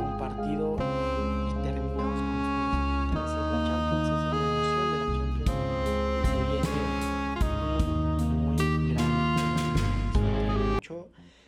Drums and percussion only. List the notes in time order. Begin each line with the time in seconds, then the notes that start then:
5.46 kick, closed hi-hat
5.86 closed hi-hat
6.24 kick, closed hi-hat
6.63 snare, closed hi-hat
7.01 closed hi-hat
7.41 kick, closed hi-hat
7.80 kick, closed hi-hat
8.19 closed hi-hat
8.58 closed hi-hat
8.97 snare
9.36 snare
9.56 snare
9.76 snare
10.15 kick, crash
10.54 ride